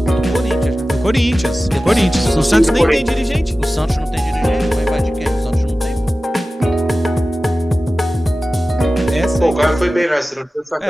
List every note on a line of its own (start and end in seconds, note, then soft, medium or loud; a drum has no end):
0.06 0.34 B1 loud
0.06 2.21 B3 medium
0.06 2.22 D#4 medium
0.06 2.22 F#4 medium
0.06 0.17 A#4 medium
0.06 0.18 C#5 medium
0.06 0.18 D#5 loud
0.06 kick loud
0.06 shaker medium
0.10 1.69 A#4 medium
0.10 1.70 C#5 medium
0.23 snare medium
0.23 shaker medium
0.35 0.88 B1 loud
0.35 cross-stick loud
0.35 open hi-hat medium
0.35 shaker medium
0.51 0.58 A#4 medium
0.51 0.58 C#5 medium
0.51 0.58 D#5 medium
0.51 cross-stick loud
0.51 shaker soft
0.63 kick loud
0.63 shaker medium
0.78 shaker medium
0.89 1.16 B1 loud
0.89 0.99 A#4 medium
0.89 0.99 C#5 medium
0.89 1.00 D#5 medium
0.89 cross-stick loud
0.89 open hi-hat medium
0.89 shaker medium
1.05 shaker medium
1.17 1.32 D#2 loud
1.17 kick loud
1.17 shaker medium
1.32 1.59 B1 medium
1.32 kick medium
1.32 snare medium
1.32 shaker soft
1.44 1.54 A#4 medium
1.44 1.54 C#5 medium
1.44 1.54 D#5 medium
1.44 cross-stick medium
1.44 open hi-hat medium
1.44 shaker loud
1.60 1.71 A#1 medium
1.60 shaker medium
1.72 1.87 G#5 medium
1.72 kick loud
1.72 snare medium
1.72 shaker medium
1.87 1.98 B1 loud
1.87 1.94 A#4 medium
1.87 1.94 C#5 medium
1.87 1.95 D#5 medium
1.87 1.99 F#5 medium
1.87 snare medium
1.87 shaker medium
1.99 2.14 A#1 medium
1.99 2.14 D#5 medium
1.99 snare loud
1.99 open hi-hat medium
1.99 shaker loud
2.15 2.26 B1 medium
2.15 2.41 B4 medium
2.15 snare medium
2.15 shaker soft
2.23 2.52 F#1 loud
2.23 4.39 A#3 medium
2.23 4.40 F4 medium
2.23 4.40 F#4 medium
2.23 2.36 G#4 loud
2.23 2.36 A#4 medium
2.23 2.36 F5 loud
2.23 kick loud
2.23 shaker medium
2.28 4.41 G#4 medium
2.28 4.42 C#5 medium
2.42 shaker medium
2.53 3.06 F#1 loud
2.53 cross-stick loud
2.53 open hi-hat medium
2.53 shaker medium
2.69 3.05 G#4 medium
2.69 3.05 A#4 medium
2.69 3.05 F5 medium
2.69 cross-stick loud
2.69 shaker soft
2.81 kick medium
2.81 shaker medium
2.96 shaker medium
3.08 3.34 F#1 loud
3.08 3.33 G#4 medium
3.08 3.33 A#4 medium
3.08 3.33 F5 medium
3.08 cross-stick loud
3.08 open hi-hat medium
3.08 shaker medium
3.24 shaker medium
3.35 3.50 F1 loud
3.35 kick loud
3.35 shaker medium
3.51 3.77 G#1 loud
3.51 shaker medium
3.62 3.72 G#4 medium
3.62 3.72 A#4 medium
3.62 3.72 F5 medium
3.62 cross-stick medium
3.62 open hi-hat medium
3.62 shaker loud
3.78 3.89 F#1 medium
3.78 shaker medium
3.90 4.16 F1 loud
3.90 4.16 F#5 medium
3.90 kick loud
3.90 shaker medium
4.06 shaker medium
4.17 4.32 A#1 loud
4.17 4.32 G#5 medium
4.17 open hi-hat medium
4.17 shaker medium
4.33 4.44 F1 medium
4.33 4.59 F#5 medium
4.33 shaker soft
4.42 4.70 G#1 loud
4.42 6.57 A#3 medium
4.42 6.58 D#4 medium
4.42 6.59 G4 medium
4.42 4.54 A#4 medium
4.42 4.54 C5 medium
4.42 4.54 G5 loud
4.42 kick loud
4.42 shaker medium
4.46 6.59 G#4 medium
4.46 6.60 C5 medium
4.60 snare medium
4.60 shaker medium
4.71 5.24 G#1 loud
4.71 cross-stick loud
4.71 open hi-hat medium
4.71 shaker medium
4.87 4.94 A#4 medium
4.87 4.94 C5 medium
4.87 4.95 G5 medium
4.87 cross-stick loud
4.87 shaker soft
4.99 kick loud
4.99 shaker medium
5.15 shaker medium
5.26 5.52 G#1 loud
5.26 5.36 A#4 medium
5.26 5.36 C5 medium
5.26 5.36 G5 medium
5.26 cross-stick loud
5.26 open hi-hat medium
5.26 shaker medium
5.42 shaker medium
5.53 5.68 C2 loud
5.53 kick loud
5.53 shaker medium
5.68 5.95 G#1 medium
5.68 shaker medium
5.80 5.90 A#4 medium
5.80 5.90 C5 medium
5.80 5.91 G5 medium
5.80 open hi-hat medium
5.80 shaker loud
5.96 6.07 G1 medium
5.96 shaker medium
6.08 kick loud
6.08 shaker medium
6.23 6.31 A#4 medium
6.23 6.31 C5 medium
6.23 6.31 G5 medium
6.23 shaker medium
6.35 cross-stick loud
6.35 snare medium
6.35 open hi-hat medium
6.35 shaker medium
6.51 shaker soft
6.60 6.88 E2 loud
6.60 8.75 B3 medium
6.60 8.76 E4 medium
6.60 8.77 F#4 medium
6.60 6.72 G#4 loud
6.60 6.72 D#5 medium
6.60 6.72 F#5 loud
6.60 kick loud
6.60 shaker medium
6.65 8.78 G#4 medium
6.65 6.72 D5 medium
6.72 8.25 D#5 medium
6.78 shaker medium
6.89 7.42 E2 loud
6.89 cross-stick loud
6.89 open hi-hat medium
6.89 shaker medium
7.05 7.41 G#4 medium
7.05 7.41 D#5 medium
7.05 7.42 F#5 medium
7.05 cross-stick loud
7.05 shaker medium
7.17 kick loud
7.17 shaker medium
7.33 shaker medium
7.44 7.70 E2 loud
7.44 7.69 G#4 medium
7.44 7.70 D#5 medium
7.44 7.70 F#5 medium
7.44 cross-stick medium
7.44 open hi-hat soft
7.44 shaker medium
7.60 shaker medium
7.71 7.87 D#2 medium
7.71 kick loud
7.71 shaker medium
7.87 8.13 E2 loud
7.87 shaker soft
7.98 8.08 G#4 medium
7.98 8.08 D#5 medium
7.98 8.09 F#5 medium
7.98 cross-stick loud
7.98 open hi-hat medium
7.98 shaker loud
8.14 8.25 D#2 medium
8.14 shaker medium
8.26 8.52 B1 loud
8.26 8.41 D#5 medium
8.26 kick loud
8.26 shaker medium
8.42 8.68 F#5 medium
8.42 shaker medium
8.53 8.68 E2 medium
8.53 open hi-hat medium
8.53 shaker medium
8.69 8.82 C#2 medium
8.69 8.95 D#5 medium
8.69 shaker soft
8.79 9.07 B1 loud
8.79 10.03 B3 medium
8.79 8.88 D4 medium
8.79 10.03 F#4 medium
8.79 8.90 A#4 loud
8.79 8.90 C#5 medium
8.79 8.91 D#5 loud
8.79 kick loud
8.79 shaker medium
8.83 10.03 D#4 medium
8.83 10.03 A#4 medium
8.83 10.03 C#5 medium
8.96 snare medium
8.96 shaker medium
9.08 9.60 B1 loud
9.08 cross-stick loud
9.08 open hi-hat medium
9.08 shaker medium
9.23 9.31 A#4 medium
9.23 9.31 C#5 medium
9.23 9.31 D#5 medium
9.23 cross-stick loud
9.23 shaker medium
9.35 kick loud
9.35 shaker medium
9.51 shaker medium
9.62 9.89 B1 medium
9.62 9.72 A#4 medium
9.62 9.72 C#5 medium
9.62 9.72 D#5 medium
9.62 cross-stick loud
9.62 open hi-hat medium
9.62 shaker medium
9.78 shaker medium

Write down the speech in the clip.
Do Corinthians, né? Do Corinthians. Do do Corinthians. Do o Santos- Santos do nem tem dirigente. O Santos não tem dirigente, vai invadir quem? O Santos não tem, pô. Essa Pô, é o cara foi bem nessa, não foi sacado.